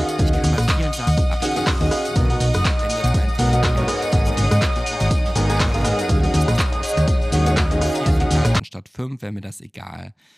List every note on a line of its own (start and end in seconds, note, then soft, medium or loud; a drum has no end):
0.00 0.17 D#3 medium
0.00 0.17 C#4 medium
0.00 0.17 F#4 medium
0.00 0.17 G#4 medium
0.00 8.60 D#5 medium
0.00 0.17 F5 medium
0.00 8.60 F#5 medium
0.00 8.60 D#6 medium
0.09 closed hi-hat soft
0.09 tambourine medium
0.09 shaker soft
0.18 0.36 D#2 medium
0.18 0.31 D#3 medium
0.18 0.31 C#4 medium
0.18 0.31 F#4 medium
0.18 0.31 G#4 medium
0.18 0.31 F5 medium
0.18 kick loud
0.18 closed hi-hat medium
0.18 tambourine medium
0.18 shaker soft
0.33 0.47 D#3 medium
0.33 0.47 C#4 medium
0.33 0.47 F#4 medium
0.33 0.47 G#4 medium
0.33 0.47 F#5 medium
0.33 closed hi-hat soft
0.33 tambourine soft
0.33 shaker soft
0.44 0.53 D#2 loud
0.44 open hi-hat loud
0.44 tambourine medium
0.44 shaker medium
0.58 0.64 A#1 loud
0.58 cross-stick medium
0.58 closed hi-hat medium
0.58 closed hi-hat soft
0.58 tambourine medium
0.58 shaker soft
0.68 kick loud
0.68 snare loud
0.68 clap loud
0.68 closed hi-hat medium
0.68 tambourine medium
0.68 shaker soft
0.82 snare soft
0.82 closed hi-hat soft
0.82 tambourine soft
0.82 shaker soft
0.93 open hi-hat loud
0.93 tambourine medium
0.93 shaker medium
1.07 1.14 D#2 loud
1.07 open hi-hat medium
1.07 tambourine medium
1.07 shaker soft
1.17 kick loud
1.17 closed hi-hat medium
1.17 tambourine medium
1.17 shaker soft
1.31 snare soft
1.31 tambourine soft
1.31 shaker soft
1.42 1.53 D#3 medium
1.42 1.53 C#4 medium
1.42 1.53 F#4 medium
1.42 1.53 G#4 medium
1.42 1.53 F#5 medium
1.42 open hi-hat loud
1.42 tambourine medium
1.42 shaker medium
1.56 1.70 D#3 medium
1.56 1.70 C#4 medium
1.56 1.70 F#4 medium
1.56 1.70 G#4 medium
1.56 1.70 F#5 loud
1.56 snare soft
1.56 closed hi-hat soft
1.56 tambourine medium
1.56 shaker soft
1.66 kick loud
1.66 cross-stick medium
1.66 snare loud
1.66 clap loud
1.66 closed hi-hat medium
1.66 open hi-hat medium
1.66 shaker soft
1.80 1.87 D#2 loud
1.80 1.90 D#3 medium
1.80 1.90 C#4 medium
1.80 1.90 F#4 medium
1.80 1.90 G#4 medium
1.80 1.90 D#5 loud
1.80 closed hi-hat soft
1.80 tambourine soft
1.80 shaker soft
1.91 2.13 C#4 medium
1.91 2.13 F#4 medium
1.91 2.13 G#4 medium
1.91 2.13 F5 medium
1.91 cross-stick medium
1.91 open hi-hat loud
1.91 tambourine medium
1.91 shaker medium
2.05 closed hi-hat soft
2.05 tambourine medium
2.05 shaker soft
2.15 2.33 B1 loud
2.15 2.28 B2 medium
2.15 2.28 B3 medium
2.15 8.60 D#4 medium
2.15 2.28 F#4 medium
2.15 2.28 A#4 medium
2.15 2.28 D#5 loud
2.15 kick loud
2.15 closed hi-hat medium
2.15 tambourine medium
2.15 shaker soft
2.30 2.44 B2 medium
2.30 2.44 B3 medium
2.30 2.44 F#4 medium
2.30 2.44 A#4 medium
2.30 2.44 F#5 medium
2.30 open hi-hat medium
2.30 tambourine soft
2.30 shaker soft
2.40 2.49 B1 loud
2.40 open hi-hat loud
2.40 tambourine medium
2.40 shaker medium
2.54 2.61 F#1 medium
2.54 cross-stick medium
2.54 closed hi-hat soft
2.54 tambourine medium
2.54 shaker soft
2.65 8.60 G#4 loud
2.65 kick loud
2.65 snare loud
2.65 clap loud
2.65 closed hi-hat medium
2.65 tambourine medium
2.65 shaker soft
2.79 closed hi-hat soft
2.79 tambourine soft
2.79 shaker soft
2.89 open hi-hat loud
2.89 tambourine medium
2.89 shaker medium
2.94 8.60 C#5 medium
3.04 3.10 B1 loud
3.04 closed hi-hat soft
3.04 tambourine medium
3.04 shaker soft
3.14 kick loud
3.14 closed hi-hat medium
3.14 tambourine medium
3.14 shaker soft
3.28 tambourine soft
3.28 shaker soft
3.38 3.82 B1 medium
3.38 3.50 B2 medium
3.38 3.50 B3 medium
3.38 3.50 F#4 medium
3.38 3.50 A#4 medium
3.38 3.50 F#5 medium
3.38 open hi-hat loud
3.38 tambourine medium
3.38 shaker medium
3.53 3.67 B2 medium
3.53 3.67 B3 medium
3.53 3.67 F#4 medium
3.53 3.67 A#4 medium
3.53 3.67 F#5 loud
3.53 closed hi-hat soft
3.53 tambourine medium
3.53 shaker soft
3.63 kick loud
3.63 cross-stick medium
3.63 snare loud
3.63 clap loud
3.63 closed hi-hat medium
3.63 tambourine medium
3.63 shaker soft
3.77 3.86 G#2 medium
3.77 3.86 B3 medium
3.77 3.86 F#4 medium
3.77 3.86 A#4 medium
3.77 3.86 C#5 loud
3.77 closed hi-hat soft
3.77 tambourine soft
3.77 shaker soft
3.88 4.10 G#2 medium
3.88 4.10 B3 medium
3.88 4.10 G#4 medium
3.88 4.10 A#4 medium
3.88 4.10 F#5 medium
3.88 cross-stick medium
3.88 open hi-hat loud
3.88 tambourine medium
3.88 shaker medium
4.02 closed hi-hat soft
4.02 tambourine medium
4.02 shaker soft
4.12 4.29 G#1 loud
4.12 4.25 G#2 medium
4.12 4.25 B3 medium
4.12 4.25 G#4 medium
4.12 4.25 A#4 medium
4.12 4.25 F#5 loud
4.12 kick loud
4.12 closed hi-hat medium
4.12 tambourine medium
4.12 shaker soft
4.27 4.40 G#2 medium
4.27 4.40 B3 medium
4.27 4.40 G#4 medium
4.27 4.40 A#4 medium
4.27 4.40 G#5 medium
4.27 closed hi-hat soft
4.27 tambourine soft
4.27 shaker soft
4.37 4.46 G#1 medium
4.37 open hi-hat loud
4.37 tambourine medium
4.37 shaker medium
4.51 4.58 G#2 loud
4.51 cross-stick medium
4.51 closed hi-hat medium
4.51 closed hi-hat soft
4.51 tambourine medium
4.51 shaker soft
4.61 kick loud
4.61 snare loud
4.61 clap loud
4.61 closed hi-hat medium
4.61 tambourine medium
4.61 shaker soft
4.75 snare soft
4.75 closed hi-hat soft
4.75 tambourine soft
4.75 shaker soft
4.86 open hi-hat loud
4.86 tambourine medium
4.86 shaker medium
5.00 5.07 G#1 loud
5.00 open hi-hat medium
5.00 tambourine medium
5.00 shaker soft
5.11 kick loud
5.11 closed hi-hat medium
5.11 tambourine medium
5.11 shaker soft
5.25 snare soft
5.25 tambourine soft
5.25 shaker soft
5.35 5.90 G#1 loud
5.35 5.46 G#2 medium
5.35 5.46 B3 medium
5.35 5.46 G#4 medium
5.35 5.46 A#4 medium
5.35 5.46 G#5 medium
5.35 open hi-hat loud
5.35 tambourine medium
5.35 shaker medium
5.50 5.63 G#2 medium
5.50 5.63 B3 medium
5.50 5.63 G#4 medium
5.50 5.63 A#4 medium
5.50 5.63 G#5 loud
5.50 snare soft
5.50 closed hi-hat soft
5.50 tambourine medium
5.50 shaker soft
5.59 kick loud
5.59 cross-stick medium
5.59 snare loud
5.59 clap loud
5.59 closed hi-hat medium
5.59 open hi-hat medium
5.59 shaker soft
5.74 5.83 G#2 medium
5.74 5.83 B3 medium
5.74 5.83 G#4 medium
5.74 5.83 A#4 medium
5.74 5.83 F5 loud
5.74 closed hi-hat soft
5.74 tambourine soft
5.74 shaker soft
5.84 6.07 B3 medium
5.84 6.07 G#4 medium
5.84 6.07 A#4 medium
5.84 6.07 F#5 medium
5.84 cross-stick medium
5.84 open hi-hat loud
5.84 tambourine medium
5.84 shaker medium
5.99 closed hi-hat soft
5.99 tambourine medium
5.99 shaker soft
6.09 6.26 D#2 medium
6.09 6.21 D#3 medium
6.09 6.21 C#4 medium
6.09 6.21 F#4 medium
6.09 6.21 G#4 medium
6.09 6.21 F5 medium
6.09 kick loud
6.09 closed hi-hat medium
6.09 tambourine medium
6.09 shaker soft
6.23 6.37 D#3 medium
6.23 6.37 C#4 medium
6.23 6.37 F#4 medium
6.23 6.37 G#4 medium
6.23 6.37 F#5 medium
6.23 open hi-hat medium
6.23 tambourine soft
6.23 shaker soft
6.34 6.43 D#2 loud
6.34 open hi-hat loud
6.34 tambourine medium
6.34 shaker medium
6.48 6.55 A#1 loud
6.48 cross-stick medium
6.48 closed hi-hat medium
6.48 tambourine medium
6.48 shaker soft
6.58 kick loud
6.58 snare loud
6.58 clap loud
6.58 closed hi-hat medium
6.58 tambourine medium
6.58 shaker soft
6.72 closed hi-hat soft
6.72 tambourine soft
6.72 shaker soft
6.83 open hi-hat loud
6.83 tambourine medium
6.83 shaker medium
6.97 7.04 D#2 loud
6.97 closed hi-hat medium
6.97 tambourine medium
6.97 shaker soft
7.08 kick loud
7.08 closed hi-hat medium
7.08 tambourine medium
7.08 shaker soft
7.22 tambourine soft
7.22 shaker soft
7.32 7.87 D#2 medium
7.32 7.43 D#3 medium
7.32 7.43 C#4 medium
7.32 7.43 F#4 medium
7.32 7.43 G#4 medium
7.32 7.43 F#5 medium
7.32 open hi-hat loud
7.32 tambourine medium
7.32 shaker medium
7.46 7.60 D#3 medium
7.46 7.60 C#4 medium
7.46 7.60 F#4 medium
7.46 7.60 G#4 medium
7.46 7.60 F#5 loud
7.46 closed hi-hat soft
7.46 tambourine medium
7.46 shaker soft
7.57 kick loud
7.57 cross-stick medium
7.57 snare loud
7.57 clap loud
7.57 closed hi-hat medium
7.57 tambourine medium
7.57 shaker soft
7.71 7.80 D#3 medium
7.71 7.80 C#4 medium
7.71 7.80 F#4 medium
7.71 7.80 G#4 medium
7.71 7.80 D#5 loud
7.71 closed hi-hat soft
7.71 tambourine soft
7.71 shaker soft
7.81 8.04 D#3 medium
7.81 8.04 C#4 medium
7.81 8.04 F#4 medium
7.81 8.04 G#4 medium
7.81 8.04 F5 medium
7.81 cross-stick medium
7.81 open hi-hat loud
7.81 tambourine medium
7.81 shaker medium
7.95 closed hi-hat soft
7.95 tambourine medium
7.95 shaker soft
8.06 8.23 D#2 loud
8.06 8.18 D#3 medium
8.06 8.18 C#4 medium
8.06 8.18 F#4 medium
8.06 8.18 G#4 medium
8.06 8.18 F5 loud
8.06 kick loud
8.06 closed hi-hat medium
8.06 tambourine medium
8.06 tambourine loud
8.06 shaker soft
8.20 8.34 D#3 medium
8.20 8.34 C#4 medium
8.20 8.34 F#4 medium
8.20 8.34 G#4 medium
8.20 8.34 F#5 medium
8.20 closed hi-hat soft
8.20 tambourine soft
8.20 shaker soft
8.31 8.40 D#2 loud
8.31 open hi-hat loud
8.31 tambourine medium
8.31 shaker medium
8.45 8.51 A#1 medium
8.45 cross-stick medium
8.45 closed hi-hat soft
8.45 closed hi-hat medium
8.45 tambourine medium
8.45 shaker soft
8.55 kick loud
8.55 snare loud
8.55 clap loud
8.55 closed hi-hat medium
8.55 tambourine medium
8.55 shaker soft